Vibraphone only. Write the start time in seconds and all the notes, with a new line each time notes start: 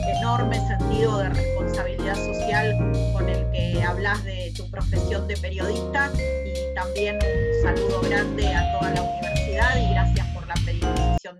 0.03 F5
0.16 G5
1.36 C5
2.16 D#5
2.42 F5
2.56 D#5
6.19 C5
6.98 D#5
7.23 A#4
8.43 F#5
8.57 F5
9.23 D#5
9.38 C#5
9.53 E5
9.62 F5
10.84 F#5
10.99 F5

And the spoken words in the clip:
enorme sentido de responsabilidad social con el que hablas de tu profesión de periodista y también un saludo grande a toda la universidad y gracias por la predisposición